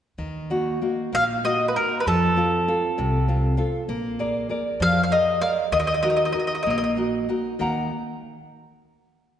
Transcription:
0.18 D#2 D#3
0.50 A#3 D#4 F#4
0.82 A#3 D#4 F#4
1.13 A#1 A#3 F5
1.44 A#3 D#4 F#4 D#5
1.68 B4
1.76 A#3 D#4 F#4 A#4
2.00 B4
2.07 F2 F3 A4
2.37 C4 F4 A4
2.68 C4 F4 A4
2.98 C2 C3
3.28 C4 F4 A4
3.57 C4 F4 A4
3.88 A#1 A#3
4.19 G#4 A#4 D5
4.49 G#4 A#4 D5
4.80 F2 F3 F5
5.04 F5
5.11 G#4 A#4 D#5 F5
5.41 G#4 A#4 D5 F5
5.72 D#2 D#3 D#5
5.80 D#5
5.87 D#5
5.94 D#5
6.03 D#4 F#4 A#4 D#5
6.10 D#5
6.16 D#5
6.25 D#5
6.32 D#4 F#4 A#4 D#5
6.40 D#5
6.47 D#5
6.55 D#5
6.63 A#1 A#3 D#5
6.70 D#5
6.78 D#5
6.84 D#5
6.97 D#4 F#4 A#4
7.29 D#4 F#4 A#4
7.59 D#2 D#3 A#3 D#4 A#4 F#5 A#5

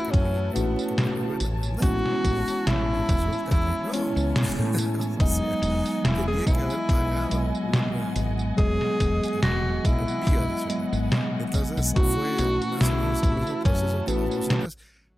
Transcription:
Already playing: E3 A3 C#4 E4 F#4 B4 F#5 A5
0.11 F#2 C#4, kick, closed hi-hat, tambourine
0.54 A1 A3 B3 C#4 E4 F#4, closed hi-hat, tambourine
0.79 tambourine
0.98 snare, closed hi-hat, tambourine
1.40 A1 C#5 G#5, closed hi-hat, tambourine
1.63 tambourine
1.80 A1 G#3 B3 C#4 E4 F#4, kick, closed hi-hat, tambourine
2.06 snare
2.24 A1, kick, closed hi-hat, tambourine
2.48 closed hi-hat, tambourine
2.67 A1 E4, snare, closed hi-hat, tambourine
3.09 E1, kick, closed hi-hat, tambourine
3.33 tambourine
3.51 E2 E4, kick, closed hi-hat, tambourine
3.92 G#3 B3 C#4 E4, closed hi-hat, tambourine
4.16 C#2, tambourine
4.36 snare, closed hi-hat, tambourine
4.59 A2
4.78 closed hi-hat, tambourine
5.01 tambourine
5.18 E1 F#3 G#3 B3 D#4 D#5 F#5, kick, closed hi-hat, tambourine
5.62 E1, closed hi-hat, tambourine
5.86 closed hi-hat, tambourine
6.04 E1 E4, snare, closed hi-hat, tambourine
6.28 G#4
6.47 B1 E4, kick, closed hi-hat, tambourine
6.70 tambourine
6.89 B1, kick, closed hi-hat, tambourine
7.29 B1 F#3 G#3 B3 D#5, closed hi-hat, tambourine
7.55 tambourine
7.73 snare, closed hi-hat, tambourine
8.16 G#1, closed hi-hat, tambourine
8.39 tambourine
8.56 E1 F#3 G#3 B3 G#4 D#5, kick, closed hi-hat, tambourine
8.81 snare
9.00 E1, kick, closed hi-hat, tambourine
9.23 closed hi-hat, tambourine
9.43 E1 F#4, snare, closed hi-hat, tambourine
9.85 B1 E4, kick, closed hi-hat, tambourine
10.08 tambourine
10.27 B1, kick, closed hi-hat, tambourine
10.67 F#3 G#3 B3 D#5, closed hi-hat, tambourine
10.93 G#1, tambourine
11.12 snare, closed hi-hat, tambourine
11.54 kick, closed hi-hat, tambourine
11.77 B1, tambourine
11.94 B1 A3 C#4 E4 F#4 B4 A5, kick, closed hi-hat, tambourine
12.39 B1, closed hi-hat, tambourine
12.62 closed hi-hat, tambourine
12.81 B1 E4, snare, closed hi-hat, tambourine
13.23 A1, kick, closed hi-hat, tambourine
13.47 tambourine
13.65 F#2 C#4, kick, closed hi-hat, tambourine
14.07 A1 A3 B3 C#4 E4 F#4, closed hi-hat, tambourine
14.31 tambourine
14.50 snare, closed hi-hat, tambourine

